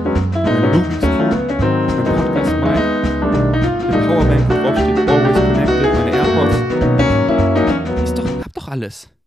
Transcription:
Already playing: E2
0.05 F#3 G#3 B3 C#4
0.15 F#2, snare, hi-hat pedal
0.32 E4, snare
0.44 G#2 G#3 B3 D#4, brush sweep, snare
0.62 F#3 G#3 B3 C#4
0.73 E2, snare, hi-hat pedal
0.82 snare
0.90 snare
0.92 snare
1.02 D#2 F#3 A3 C#4, brush sweep, snare
1.19 F#3 A3 C#4 F4, muted upright bass stroke
1.31 C#2 B3, snare, hi-hat pedal
1.48 C#4, snare
1.59 G#2 C4, brush sweep, snare
1.63 D#3 F#3
1.88 F#2, snare, hi-hat pedal
2.05 D#3 E3 F#3 G#3 B3 D#4, snare
2.16 C#2, brush sweep, snare
2.36 C#4
2.45 E2 D#4, snare, hi-hat pedal
2.63 E3 G#3 B3 D#4 E4
2.74 D#2 G#3 B3 D#4, brush sweep, snare
3.04 C#2, snare, hi-hat pedal
3.22 G3 A3 D4
3.32 B1 D#3 G3 A3 D4, brush sweep, snare
3.53 D#4
3.61 G1 F4, snare, hi-hat pedal
3.79 F4, snare
3.91 A1 G3 D#4, brush sweep, snare
3.95 A3
4.20 B1 D#3 G3 A3 B3, snare, hi-hat pedal
4.37 snare
4.49 E2 A3 D4 F#4, brush sweep, snare
4.67 E4
4.76 D2 G4, snare, hi-hat pedal
4.95 F#4, snare
5.07 B1 A3 D4 F#4, brush sweep, snare
5.25 G4
5.35 C2 F#3 G3 A3 D4 F#4, snare, hi-hat pedal
5.54 E4, snare
5.64 C#2, brush sweep, snare
5.68 B3 D#4 F#4
5.84 B3 E4 G#4
5.93 E2, snare, hi-hat pedal
6.11 F#4, snare
6.23 F#2 F#4, brush sweep, snare
6.27 A3 A#3
6.41 E3 A3 A#3 D4
6.51 A#2, snare, hi-hat pedal
6.69 D#3 F#3 B3, muted upright bass stroke, snare
6.81 B2 F#3 A#3 C#4 D#4, brush sweep, snare
6.98 F#3 A#3 C#4, kick, crash
7.09 G#2, hi-hat pedal
7.27 A#3 C#4 E4, muted upright bass stroke
7.38 F#2, brush sweep, snare
7.55 F#3 A#3 C#4 D#4, snare
7.67 E2 C#4, snare, hi-hat pedal
7.85 F#3 B3, snare
7.96 D#2, brush sweep, snare
8.25 C#2, snare, hi-hat pedal

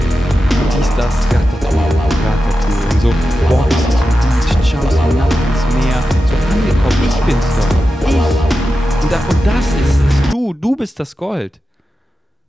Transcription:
Already playing: E1 D#3 A#3 A#4 D#5
0.01 closed hi-hat
0.11 closed hi-hat
0.21 F#1
0.31 kick, closed hi-hat
0.51 snare, closed hi-hat
0.61 D#1
0.71 shaker
0.81 E1
0.91 closed hi-hat
1.01 shaker
1.11 D#1, open hi-hat
1.21 closed hi-hat, shaker
1.31 D#1 G#5, kick, closed hi-hat
1.61 F#1, closed hi-hat
1.71 D#2, closed hi-hat
1.91 kick, closed hi-hat
2.11 D#1, snare, closed hi-hat
2.51 closed hi-hat
2.61 shaker
2.66 D1
2.71 open hi-hat
2.81 closed hi-hat
2.91 kick, closed hi-hat, shaker
3.11 E1
3.21 closed hi-hat
3.31 closed hi-hat
3.41 D#2
3.51 kick, open hi-hat
3.71 snare, closed hi-hat
3.81 A#1
3.91 shaker
4.01 A#1
4.11 closed hi-hat
4.21 shaker
4.31 open hi-hat
4.41 D#1, closed hi-hat, shaker
4.51 D#1 D#5, kick, closed hi-hat
4.81 F#1, closed hi-hat
4.91 D#2, closed hi-hat
5.11 kick, closed hi-hat
5.31 D#1, snare, closed hi-hat
5.71 closed hi-hat
5.81 shaker
5.86 D1
5.91 open hi-hat
6.01 closed hi-hat
6.11 kick, closed hi-hat, shaker
6.31 E1
6.41 closed hi-hat
6.51 closed hi-hat
6.61 F#1
6.71 kick, closed hi-hat
6.91 snare, closed hi-hat
7.01 D#1
7.11 shaker
7.21 E1
7.31 closed hi-hat
7.41 shaker
7.51 D#1, open hi-hat
7.61 closed hi-hat, shaker
7.71 D#1 G#5, kick, closed hi-hat
8.01 F#1, closed hi-hat
8.11 D#2, closed hi-hat
8.31 kick, closed hi-hat
8.51 D#1, snare, closed hi-hat
8.91 closed hi-hat
9.01 shaker
9.11 open hi-hat
9.21 closed hi-hat
9.31 kick, closed hi-hat, shaker
9.51 E1
9.61 closed hi-hat
9.71 closed hi-hat
9.81 C#2
9.91 kick, open hi-hat
10.11 snare, closed hi-hat
10.24 snare

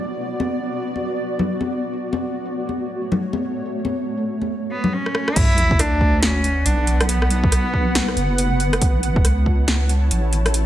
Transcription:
Already playing: B3 F#4 D5
0.40 high conga
0.96 high conga
1.39 low conga
1.61 high conga
1.91 A3 C#5
2.13 high conga
2.69 high conga
3.12 low conga
3.33 high conga
3.85 high conga
4.42 high conga
4.72 B3
4.84 low conga
4.93 C#4
5.06 cross-stick
5.15 cross-stick
5.28 cross-stick
5.36 B1 B3 E4 B4 F#5, kick, closed hi-hat, crash, sub drop
5.58 closed hi-hat
5.71 kick
5.79 D2 D4, cross-stick, closed hi-hat
6.01 kick
6.23 C#4, cross-stick, snare, closed hi-hat
6.44 closed hi-hat
6.66 B1 D4, closed hi-hat
6.87 closed hi-hat
7.01 cross-stick, closed hi-hat
7.09 B3, closed hi-hat
7.22 cross-stick
7.30 closed hi-hat
7.44 kick
7.52 B1, cross-stick, closed hi-hat
7.74 kick
7.95 snare, closed hi-hat
8.08 cross-stick
8.17 F#1, closed hi-hat
8.38 closed hi-hat
8.60 closed hi-hat
8.73 cross-stick, closed hi-hat
8.81 A1 E4 C#5 A5, kick, closed hi-hat
9.03 closed hi-hat
9.16 kick
9.25 C#2, cross-stick, closed hi-hat
9.46 kick
9.68 cross-stick, snare, closed hi-hat
9.89 closed hi-hat
10.11 A1, closed hi-hat
10.33 closed hi-hat
10.46 cross-stick, closed hi-hat
10.54 closed hi-hat

